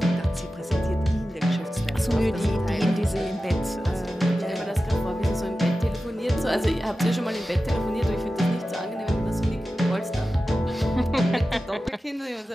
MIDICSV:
0, 0, Header, 1, 5, 480
1, 0, Start_track
1, 0, Tempo, 697674
1, 490, Time_signature, 4, 2, 24, 8
1, 8177, End_track
2, 0, Start_track
2, 0, Title_t, "Upright piano"
2, 0, Program_c, 0, 0
2, 0, Control_c, 0, 64, 127
2, 0, Note_on_c, 0, 57, 98
2, 0, Note_on_c, 0, 62, 83
2, 0, Note_on_c, 0, 64, 74
2, 0, Note_on_c, 0, 66, 84
2, 0, Note_on_c, 0, 71, 97
2, 7, Note_on_c, 0, 76, 65
2, 11, Note_on_c, 0, 73, 60
2, 152, Note_off_c, 0, 76, 0
2, 154, Note_off_c, 0, 73, 0
2, 157, Note_on_c, 0, 74, 75
2, 161, Note_off_c, 0, 71, 0
2, 161, Note_on_c, 0, 71, 57
2, 333, Note_off_c, 0, 57, 0
2, 336, Note_off_c, 0, 62, 0
2, 339, Note_off_c, 0, 64, 0
2, 343, Note_off_c, 0, 66, 0
2, 387, Note_off_c, 0, 74, 0
2, 389, Note_off_c, 0, 71, 0
2, 406, Note_on_c, 0, 71, 66
2, 410, Note_on_c, 0, 68, 54
2, 478, Note_on_c, 0, 57, 82
2, 485, Note_on_c, 0, 62, 82
2, 492, Note_on_c, 0, 64, 77
2, 498, Note_on_c, 0, 66, 77
2, 500, Control_c, 0, 64, 0
2, 505, Note_on_c, 0, 73, 93
2, 627, Control_c, 0, 64, 127
2, 632, Note_off_c, 0, 71, 0
2, 634, Note_off_c, 0, 68, 0
2, 737, Note_off_c, 0, 73, 0
2, 969, Note_on_c, 0, 78, 72
2, 974, Note_on_c, 0, 74, 55
2, 1110, Note_off_c, 0, 74, 0
2, 1113, Note_off_c, 0, 78, 0
2, 1121, Note_on_c, 0, 74, 75
2, 1125, Note_on_c, 0, 71, 61
2, 1226, Note_off_c, 0, 57, 0
2, 1230, Note_off_c, 0, 62, 0
2, 1233, Note_off_c, 0, 64, 0
2, 1236, Note_off_c, 0, 66, 0
2, 1349, Note_off_c, 0, 74, 0
2, 1351, Note_off_c, 0, 71, 0
2, 1362, Note_on_c, 0, 73, 68
2, 1367, Note_on_c, 0, 69, 55
2, 1441, Note_on_c, 0, 57, 94
2, 1448, Note_on_c, 0, 62, 87
2, 1454, Note_on_c, 0, 64, 79
2, 1459, Control_c, 0, 64, 0
2, 1460, Note_on_c, 0, 67, 88
2, 1467, Note_on_c, 0, 71, 101
2, 1573, Control_c, 0, 64, 127
2, 1590, Note_off_c, 0, 73, 0
2, 1592, Note_off_c, 0, 69, 0
2, 1650, Note_off_c, 0, 57, 0
2, 1653, Note_off_c, 0, 62, 0
2, 1656, Note_off_c, 0, 64, 0
2, 1659, Note_off_c, 0, 67, 0
2, 1663, Note_off_c, 0, 71, 0
2, 1679, Note_on_c, 0, 57, 83
2, 1685, Note_on_c, 0, 62, 80
2, 1692, Note_on_c, 0, 64, 83
2, 1698, Note_on_c, 0, 67, 80
2, 1705, Note_on_c, 0, 70, 68
2, 1750, Note_on_c, 0, 71, 91
2, 1754, Note_off_c, 0, 70, 0
2, 1920, Note_off_c, 0, 71, 0
2, 1927, Note_on_c, 0, 74, 72
2, 1927, Note_on_c, 0, 78, 80
2, 1931, Note_on_c, 0, 71, 60
2, 2072, Note_off_c, 0, 74, 0
2, 2074, Note_off_c, 0, 71, 0
2, 2089, Note_on_c, 0, 76, 76
2, 2092, Note_on_c, 0, 73, 61
2, 2152, Note_off_c, 0, 78, 0
2, 2163, Note_off_c, 0, 76, 0
2, 2172, Note_off_c, 0, 73, 0
2, 2173, Note_on_c, 0, 76, 72
2, 2173, Note_on_c, 0, 78, 71
2, 2178, Note_on_c, 0, 74, 58
2, 2256, Note_off_c, 0, 57, 0
2, 2260, Note_off_c, 0, 62, 0
2, 2263, Note_off_c, 0, 64, 0
2, 2266, Note_off_c, 0, 67, 0
2, 2315, Note_off_c, 0, 76, 0
2, 2315, Note_off_c, 0, 78, 0
2, 2317, Note_off_c, 0, 74, 0
2, 2321, Note_on_c, 0, 79, 61
2, 2326, Note_on_c, 0, 76, 52
2, 2402, Note_on_c, 0, 57, 87
2, 2409, Note_on_c, 0, 61, 86
2, 2416, Note_on_c, 0, 64, 72
2, 2419, Control_c, 0, 64, 0
2, 2422, Note_on_c, 0, 68, 77
2, 2429, Note_on_c, 0, 71, 92
2, 2530, Control_c, 0, 64, 127
2, 2549, Note_off_c, 0, 79, 0
2, 2551, Note_off_c, 0, 76, 0
2, 2652, Note_on_c, 0, 69, 58
2, 2656, Note_off_c, 0, 68, 0
2, 2657, Note_on_c, 0, 66, 55
2, 2660, Note_off_c, 0, 71, 0
2, 2794, Note_off_c, 0, 69, 0
2, 2797, Note_off_c, 0, 66, 0
2, 2805, Note_on_c, 0, 71, 63
2, 2809, Note_on_c, 0, 68, 59
2, 2888, Note_off_c, 0, 71, 0
2, 2890, Note_off_c, 0, 68, 0
2, 2897, Note_on_c, 0, 73, 78
2, 2901, Note_on_c, 0, 69, 63
2, 3034, Note_off_c, 0, 73, 0
2, 3039, Note_off_c, 0, 69, 0
2, 3040, Note_on_c, 0, 76, 81
2, 3044, Note_on_c, 0, 73, 60
2, 3125, Note_off_c, 0, 76, 0
2, 3127, Note_off_c, 0, 73, 0
2, 3138, Note_on_c, 0, 78, 63
2, 3149, Note_off_c, 0, 57, 0
2, 3152, Note_off_c, 0, 61, 0
2, 3155, Note_off_c, 0, 64, 0
2, 3277, Note_off_c, 0, 78, 0
2, 3282, Note_on_c, 0, 80, 64
2, 3286, Note_on_c, 0, 76, 56
2, 3363, Note_on_c, 0, 57, 90
2, 3370, Note_on_c, 0, 62, 84
2, 3377, Control_c, 0, 64, 0
2, 3377, Note_on_c, 0, 64, 82
2, 3383, Note_on_c, 0, 66, 86
2, 3390, Note_on_c, 0, 71, 102
2, 3502, Control_c, 0, 64, 127
2, 3510, Note_off_c, 0, 80, 0
2, 3512, Note_off_c, 0, 76, 0
2, 3571, Note_off_c, 0, 57, 0
2, 3574, Note_off_c, 0, 62, 0
2, 3578, Note_off_c, 0, 64, 0
2, 3581, Note_off_c, 0, 66, 0
2, 3584, Note_off_c, 0, 71, 0
2, 3593, Note_on_c, 0, 57, 97
2, 3599, Note_on_c, 0, 62, 82
2, 3606, Note_on_c, 0, 64, 76
2, 3612, Note_on_c, 0, 66, 80
2, 3618, Note_on_c, 0, 71, 98
2, 3848, Note_on_c, 0, 76, 68
2, 3852, Note_on_c, 0, 73, 59
2, 3854, Note_off_c, 0, 71, 0
2, 3992, Note_off_c, 0, 76, 0
2, 3994, Note_off_c, 0, 73, 0
2, 3996, Note_on_c, 0, 74, 74
2, 4001, Note_on_c, 0, 71, 59
2, 4173, Note_off_c, 0, 57, 0
2, 4177, Note_off_c, 0, 62, 0
2, 4180, Note_off_c, 0, 64, 0
2, 4183, Note_off_c, 0, 66, 0
2, 4227, Note_off_c, 0, 74, 0
2, 4229, Note_off_c, 0, 71, 0
2, 4246, Note_on_c, 0, 71, 68
2, 4250, Note_on_c, 0, 68, 55
2, 4318, Note_on_c, 0, 57, 87
2, 4325, Note_on_c, 0, 62, 81
2, 4332, Note_on_c, 0, 64, 78
2, 4338, Note_on_c, 0, 66, 76
2, 4339, Control_c, 0, 64, 0
2, 4345, Note_on_c, 0, 73, 92
2, 4458, Control_c, 0, 64, 127
2, 4472, Note_off_c, 0, 71, 0
2, 4474, Note_off_c, 0, 68, 0
2, 4578, Note_off_c, 0, 73, 0
2, 4806, Note_on_c, 0, 78, 74
2, 4811, Note_on_c, 0, 74, 56
2, 4950, Note_off_c, 0, 74, 0
2, 4951, Note_off_c, 0, 78, 0
2, 4960, Note_on_c, 0, 74, 75
2, 4964, Note_on_c, 0, 71, 62
2, 5067, Note_off_c, 0, 57, 0
2, 5070, Note_off_c, 0, 62, 0
2, 5073, Note_off_c, 0, 64, 0
2, 5076, Note_off_c, 0, 66, 0
2, 5188, Note_off_c, 0, 74, 0
2, 5191, Note_off_c, 0, 71, 0
2, 5201, Note_on_c, 0, 73, 66
2, 5205, Note_on_c, 0, 69, 54
2, 5280, Note_on_c, 0, 57, 96
2, 5287, Note_on_c, 0, 62, 86
2, 5294, Note_on_c, 0, 64, 80
2, 5299, Control_c, 0, 64, 0
2, 5300, Note_on_c, 0, 67, 89
2, 5306, Note_on_c, 0, 71, 104
2, 5410, Control_c, 0, 64, 127
2, 5429, Note_off_c, 0, 73, 0
2, 5431, Note_off_c, 0, 69, 0
2, 5489, Note_off_c, 0, 57, 0
2, 5493, Note_off_c, 0, 62, 0
2, 5496, Note_off_c, 0, 64, 0
2, 5499, Note_off_c, 0, 67, 0
2, 5502, Note_off_c, 0, 71, 0
2, 5516, Note_on_c, 0, 57, 85
2, 5523, Note_on_c, 0, 62, 81
2, 5530, Note_on_c, 0, 64, 84
2, 5536, Note_on_c, 0, 67, 81
2, 5543, Note_on_c, 0, 70, 70
2, 5588, Note_on_c, 0, 71, 89
2, 5593, Note_off_c, 0, 70, 0
2, 5759, Note_off_c, 0, 71, 0
2, 5765, Note_on_c, 0, 74, 71
2, 5765, Note_on_c, 0, 78, 80
2, 5769, Note_on_c, 0, 71, 62
2, 5911, Note_off_c, 0, 74, 0
2, 5913, Note_off_c, 0, 71, 0
2, 5927, Note_on_c, 0, 76, 76
2, 5931, Note_on_c, 0, 73, 66
2, 5991, Note_off_c, 0, 78, 0
2, 6000, Note_off_c, 0, 76, 0
2, 6011, Note_off_c, 0, 73, 0
2, 6011, Note_on_c, 0, 76, 72
2, 6011, Note_on_c, 0, 78, 71
2, 6015, Note_on_c, 0, 74, 55
2, 6095, Note_off_c, 0, 57, 0
2, 6099, Note_off_c, 0, 62, 0
2, 6102, Note_off_c, 0, 64, 0
2, 6105, Note_off_c, 0, 67, 0
2, 6153, Note_off_c, 0, 76, 0
2, 6154, Note_off_c, 0, 78, 0
2, 6156, Note_off_c, 0, 74, 0
2, 6159, Note_on_c, 0, 79, 61
2, 6163, Note_on_c, 0, 76, 55
2, 6240, Note_on_c, 0, 57, 92
2, 6246, Note_on_c, 0, 61, 85
2, 6253, Note_on_c, 0, 64, 73
2, 6259, Control_c, 0, 64, 0
2, 6260, Note_on_c, 0, 68, 76
2, 6266, Note_on_c, 0, 71, 93
2, 6388, Note_off_c, 0, 79, 0
2, 6390, Note_off_c, 0, 76, 0
2, 6390, Control_c, 0, 64, 127
2, 6489, Note_on_c, 0, 69, 60
2, 6493, Note_on_c, 0, 66, 56
2, 6495, Note_off_c, 0, 68, 0
2, 6498, Note_off_c, 0, 71, 0
2, 6633, Note_off_c, 0, 69, 0
2, 6635, Note_off_c, 0, 66, 0
2, 6641, Note_on_c, 0, 71, 62
2, 6645, Note_on_c, 0, 68, 59
2, 6726, Note_off_c, 0, 71, 0
2, 6728, Note_off_c, 0, 68, 0
2, 6732, Note_on_c, 0, 73, 79
2, 6736, Note_on_c, 0, 69, 63
2, 6870, Note_off_c, 0, 73, 0
2, 6875, Note_on_c, 0, 76, 81
2, 6876, Note_off_c, 0, 69, 0
2, 6880, Note_on_c, 0, 73, 59
2, 6963, Note_off_c, 0, 76, 0
2, 6965, Note_off_c, 0, 73, 0
2, 6974, Note_on_c, 0, 78, 66
2, 6987, Note_off_c, 0, 57, 0
2, 6991, Note_off_c, 0, 61, 0
2, 6994, Note_off_c, 0, 64, 0
2, 7116, Note_off_c, 0, 78, 0
2, 7120, Note_on_c, 0, 80, 64
2, 7124, Note_on_c, 0, 76, 57
2, 7202, Note_on_c, 0, 57, 89
2, 7208, Note_on_c, 0, 62, 84
2, 7215, Note_on_c, 0, 64, 83
2, 7220, Control_c, 0, 64, 0
2, 7222, Note_on_c, 0, 66, 87
2, 7228, Note_on_c, 0, 71, 101
2, 7334, Control_c, 0, 64, 127
2, 7348, Note_off_c, 0, 80, 0
2, 7350, Note_off_c, 0, 76, 0
2, 7410, Note_off_c, 0, 57, 0
2, 7413, Note_off_c, 0, 62, 0
2, 7417, Note_off_c, 0, 64, 0
2, 7420, Note_off_c, 0, 66, 0
2, 7423, Note_off_c, 0, 71, 0
2, 7430, Note_on_c, 0, 57, 94
2, 7437, Note_on_c, 0, 62, 81
2, 7443, Note_on_c, 0, 64, 75
2, 7451, Note_on_c, 0, 66, 82
2, 7456, Note_on_c, 0, 71, 99
2, 7687, Note_on_c, 0, 76, 67
2, 7692, Note_on_c, 0, 73, 62
2, 7693, Note_off_c, 0, 71, 0
2, 7832, Note_off_c, 0, 76, 0
2, 7834, Note_off_c, 0, 73, 0
2, 7838, Note_on_c, 0, 74, 73
2, 7841, Note_on_c, 0, 71, 58
2, 8012, Note_off_c, 0, 57, 0
2, 8016, Note_off_c, 0, 62, 0
2, 8019, Note_off_c, 0, 64, 0
2, 8022, Note_off_c, 0, 66, 0
2, 8067, Note_off_c, 0, 74, 0
2, 8069, Note_off_c, 0, 71, 0
2, 8087, Note_on_c, 0, 71, 67
2, 8091, Note_on_c, 0, 68, 57
2, 8177, Note_off_c, 0, 68, 0
2, 8177, Note_off_c, 0, 71, 0
2, 8177, End_track
3, 0, Start_track
3, 0, Title_t, "Fingered electric bass"
3, 0, Program_c, 1, 33
3, 492, Note_on_c, 1, 38, 104
3, 789, Note_off_c, 1, 38, 0
3, 1213, Note_on_c, 1, 33, 84
3, 1395, Note_off_c, 1, 33, 0
3, 1458, Note_on_c, 1, 31, 96
3, 1570, Note_off_c, 1, 31, 0
3, 1682, Note_on_c, 1, 31, 93
3, 1869, Note_off_c, 1, 31, 0
3, 6251, Note_on_c, 1, 33, 106
3, 6549, Note_off_c, 1, 33, 0
3, 6973, Note_on_c, 1, 32, 91
3, 7155, Note_off_c, 1, 32, 0
3, 7217, Note_on_c, 1, 28, 100
3, 7329, Note_off_c, 1, 28, 0
3, 7442, Note_on_c, 1, 28, 89
3, 7628, Note_off_c, 1, 28, 0
3, 8177, End_track
4, 0, Start_track
4, 0, Title_t, "Muted fingered electric bass strokes"
4, 1604, Note_on_c, 9, 29, 47
4, 1673, Note_off_c, 9, 29, 0
4, 8177, End_track
5, 0, Start_track
5, 0, Title_t, "Drums"
5, 10, Note_on_c, 9, 42, 92
5, 18, Note_on_c, 9, 38, 104
5, 79, Note_off_c, 9, 42, 0
5, 87, Note_off_c, 9, 38, 0
5, 167, Note_on_c, 9, 36, 98
5, 236, Note_off_c, 9, 36, 0
5, 251, Note_on_c, 9, 42, 78
5, 320, Note_off_c, 9, 42, 0
5, 490, Note_on_c, 9, 36, 105
5, 490, Note_on_c, 9, 42, 96
5, 559, Note_off_c, 9, 36, 0
5, 559, Note_off_c, 9, 42, 0
5, 729, Note_on_c, 9, 42, 78
5, 732, Note_on_c, 9, 36, 87
5, 798, Note_off_c, 9, 42, 0
5, 800, Note_off_c, 9, 36, 0
5, 972, Note_on_c, 9, 42, 90
5, 978, Note_on_c, 9, 38, 114
5, 1041, Note_off_c, 9, 42, 0
5, 1047, Note_off_c, 9, 38, 0
5, 1213, Note_on_c, 9, 42, 80
5, 1282, Note_off_c, 9, 42, 0
5, 1357, Note_on_c, 9, 36, 92
5, 1426, Note_off_c, 9, 36, 0
5, 1450, Note_on_c, 9, 42, 92
5, 1457, Note_on_c, 9, 36, 96
5, 1519, Note_off_c, 9, 42, 0
5, 1525, Note_off_c, 9, 36, 0
5, 1609, Note_on_c, 9, 38, 37
5, 1678, Note_off_c, 9, 38, 0
5, 1681, Note_on_c, 9, 36, 97
5, 1689, Note_on_c, 9, 42, 75
5, 1750, Note_off_c, 9, 36, 0
5, 1758, Note_off_c, 9, 42, 0
5, 1930, Note_on_c, 9, 42, 90
5, 1938, Note_on_c, 9, 38, 100
5, 1999, Note_off_c, 9, 42, 0
5, 2007, Note_off_c, 9, 38, 0
5, 2087, Note_on_c, 9, 36, 96
5, 2156, Note_off_c, 9, 36, 0
5, 2171, Note_on_c, 9, 46, 54
5, 2240, Note_off_c, 9, 46, 0
5, 2410, Note_on_c, 9, 36, 106
5, 2410, Note_on_c, 9, 42, 99
5, 2479, Note_off_c, 9, 36, 0
5, 2479, Note_off_c, 9, 42, 0
5, 2649, Note_on_c, 9, 42, 77
5, 2652, Note_on_c, 9, 36, 89
5, 2718, Note_off_c, 9, 42, 0
5, 2721, Note_off_c, 9, 36, 0
5, 2803, Note_on_c, 9, 42, 45
5, 2871, Note_off_c, 9, 42, 0
5, 2893, Note_on_c, 9, 42, 93
5, 2899, Note_on_c, 9, 38, 115
5, 2962, Note_off_c, 9, 42, 0
5, 2968, Note_off_c, 9, 38, 0
5, 3134, Note_on_c, 9, 42, 79
5, 3203, Note_off_c, 9, 42, 0
5, 3277, Note_on_c, 9, 36, 92
5, 3346, Note_off_c, 9, 36, 0
5, 3370, Note_on_c, 9, 42, 91
5, 3376, Note_on_c, 9, 36, 99
5, 3439, Note_off_c, 9, 42, 0
5, 3445, Note_off_c, 9, 36, 0
5, 3601, Note_on_c, 9, 36, 102
5, 3609, Note_on_c, 9, 42, 78
5, 3670, Note_off_c, 9, 36, 0
5, 3677, Note_off_c, 9, 42, 0
5, 3849, Note_on_c, 9, 42, 92
5, 3858, Note_on_c, 9, 38, 101
5, 3918, Note_off_c, 9, 42, 0
5, 3927, Note_off_c, 9, 38, 0
5, 4007, Note_on_c, 9, 36, 98
5, 4075, Note_off_c, 9, 36, 0
5, 4091, Note_on_c, 9, 42, 76
5, 4160, Note_off_c, 9, 42, 0
5, 4329, Note_on_c, 9, 42, 96
5, 4330, Note_on_c, 9, 36, 105
5, 4398, Note_off_c, 9, 42, 0
5, 4399, Note_off_c, 9, 36, 0
5, 4569, Note_on_c, 9, 42, 77
5, 4571, Note_on_c, 9, 36, 89
5, 4637, Note_off_c, 9, 42, 0
5, 4640, Note_off_c, 9, 36, 0
5, 4722, Note_on_c, 9, 42, 44
5, 4791, Note_off_c, 9, 42, 0
5, 4812, Note_on_c, 9, 42, 92
5, 4818, Note_on_c, 9, 38, 115
5, 4881, Note_off_c, 9, 42, 0
5, 4887, Note_off_c, 9, 38, 0
5, 5053, Note_on_c, 9, 42, 81
5, 5122, Note_off_c, 9, 42, 0
5, 5196, Note_on_c, 9, 36, 97
5, 5265, Note_off_c, 9, 36, 0
5, 5289, Note_on_c, 9, 42, 94
5, 5296, Note_on_c, 9, 36, 97
5, 5358, Note_off_c, 9, 42, 0
5, 5364, Note_off_c, 9, 36, 0
5, 5521, Note_on_c, 9, 36, 98
5, 5528, Note_on_c, 9, 42, 76
5, 5589, Note_off_c, 9, 36, 0
5, 5597, Note_off_c, 9, 42, 0
5, 5769, Note_on_c, 9, 42, 88
5, 5777, Note_on_c, 9, 38, 103
5, 5838, Note_off_c, 9, 42, 0
5, 5846, Note_off_c, 9, 38, 0
5, 6010, Note_on_c, 9, 42, 79
5, 6079, Note_off_c, 9, 42, 0
5, 6249, Note_on_c, 9, 36, 107
5, 6249, Note_on_c, 9, 42, 92
5, 6318, Note_off_c, 9, 36, 0
5, 6318, Note_off_c, 9, 42, 0
5, 6488, Note_on_c, 9, 42, 77
5, 6491, Note_on_c, 9, 36, 87
5, 6557, Note_off_c, 9, 42, 0
5, 6560, Note_off_c, 9, 36, 0
5, 6642, Note_on_c, 9, 42, 44
5, 6710, Note_off_c, 9, 42, 0
5, 6731, Note_on_c, 9, 42, 93
5, 6737, Note_on_c, 9, 38, 114
5, 6800, Note_off_c, 9, 42, 0
5, 6806, Note_off_c, 9, 38, 0
5, 6973, Note_on_c, 9, 42, 83
5, 7042, Note_off_c, 9, 42, 0
5, 7116, Note_on_c, 9, 36, 98
5, 7185, Note_off_c, 9, 36, 0
5, 7208, Note_on_c, 9, 42, 91
5, 7215, Note_on_c, 9, 36, 96
5, 7277, Note_off_c, 9, 42, 0
5, 7284, Note_off_c, 9, 36, 0
5, 7440, Note_on_c, 9, 36, 99
5, 7447, Note_on_c, 9, 42, 76
5, 7509, Note_off_c, 9, 36, 0
5, 7516, Note_off_c, 9, 42, 0
5, 7688, Note_on_c, 9, 42, 93
5, 7697, Note_on_c, 9, 38, 102
5, 7757, Note_off_c, 9, 42, 0
5, 7766, Note_off_c, 9, 38, 0
5, 7846, Note_on_c, 9, 36, 98
5, 7915, Note_off_c, 9, 36, 0
5, 7930, Note_on_c, 9, 42, 78
5, 7999, Note_off_c, 9, 42, 0
5, 8177, End_track
0, 0, End_of_file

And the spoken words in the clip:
Ich habe gedacht, sie präsentiert ihn der Geschäftsleitung. Ach so, nö, die Ideen, die sie wird. im Bett. so, äh, ja. ja, Ich stelle mir das gerade vor, wie sie so im Bett telefoniert. So. Also habt ihr schon mal im Bett telefoniert, aber ich finde das nicht so angenehm, wenn man da so liegt mit dem Polster. mit und so.